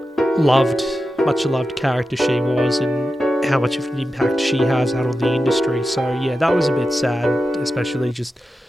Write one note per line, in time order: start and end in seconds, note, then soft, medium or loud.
0.18 0.48 E4 medium
0.18 0.48 F#4 medium
0.18 0.48 G4 medium
0.18 0.48 A#4 loud
0.55 1.05 E4 medium
0.55 1.06 F#4 medium
0.55 1.06 G4 medium
0.55 1.06 C#5 loud
1.18 1.98 E4 medium
1.18 1.99 F#4 medium
1.18 1.99 G4 medium
1.18 1.99 A#4 loud
2.19 2.50 D4 medium
2.19 2.50 F#4 medium
2.19 2.50 A4 medium
2.19 2.50 B4 loud
2.57 3.07 D4 medium
2.57 3.07 F#4 medium
2.57 3.07 A4 medium
2.57 3.07 D5 loud
3.20 4.00 D4 medium
3.20 4.00 F#4 medium
3.20 4.00 A4 medium
3.20 4.00 C#5 medium
4.21 4.51 C#4 medium
4.21 4.51 E4 medium
4.21 4.52 G4 medium
4.21 4.52 B4 loud
4.59 5.09 C#4 medium
4.59 5.09 E4 medium
4.59 5.09 G4 medium
4.59 5.09 B4 loud
5.22 5.47 C#4 medium
5.22 5.45 E4 medium
5.22 5.46 G4 medium
5.22 5.48 B4 medium
5.47 6.28 E4 medium
5.47 6.28 F#4 medium
5.47 6.28 G4 medium
5.47 6.28 A#4 loud
5.98 6.45 G5 medium
6.48 6.58 D4 medium
6.48 6.58 F#4 medium
6.48 6.58 A4 medium
6.48 6.58 B4 loud
6.60 7.10 D4 medium
6.60 7.10 F#4 medium
6.60 7.11 A4 medium
6.60 7.11 B4 loud
7.23 8.03 D4 medium
7.23 8.03 F#4 medium
7.23 8.03 A4 medium
7.23 8.04 B4 loud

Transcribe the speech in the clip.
loved, much loved character she was, and how much of an impact she has had on the industry. So yeah, that was a bit sad, especially just